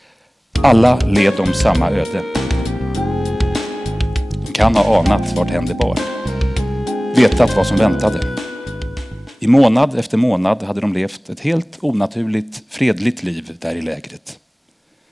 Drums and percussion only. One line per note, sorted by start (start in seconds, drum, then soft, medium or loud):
0.55 kick loud
0.55 closed hi-hat medium
0.86 closed hi-hat medium
1.01 kick medium
1.15 snare loud
1.15 closed hi-hat medium
1.46 closed hi-hat medium
1.60 kick medium
1.75 kick medium
1.75 closed hi-hat medium
2.05 closed hi-hat medium
2.35 snare loud
2.35 closed hi-hat medium
2.51 kick medium
2.51 snare soft
2.65 closed hi-hat medium
2.95 closed hi-hat medium
3.25 closed hi-hat medium
3.40 kick medium
3.55 snare loud
3.55 closed hi-hat medium
3.86 closed hi-hat medium
4.01 kick medium
4.16 kick medium
4.16 closed hi-hat medium
4.46 closed hi-hat medium
4.61 kick medium
4.76 snare loud
4.76 closed hi-hat medium
4.92 snare soft
5.06 kick loud
5.06 closed hi-hat medium
5.22 snare soft
5.36 closed hi-hat medium
5.67 closed hi-hat medium
5.81 kick medium
5.96 snare loud
5.96 closed hi-hat medium
6.27 closed hi-hat medium
6.41 kick medium
6.56 kick medium
6.56 closed hi-hat medium
6.87 closed hi-hat medium
7.17 snare loud
7.17 closed hi-hat medium
7.32 kick medium
7.32 snare soft
7.47 closed hi-hat medium
7.77 closed hi-hat medium
8.07 closed hi-hat medium
8.22 kick medium
8.37 snare loud
8.37 closed hi-hat medium
8.67 closed hi-hat medium
8.82 kick medium
8.97 kick medium
8.97 snare soft
9.27 snare medium
9.57 snare medium
9.73 snare medium
9.88 snare medium
10.03 snare medium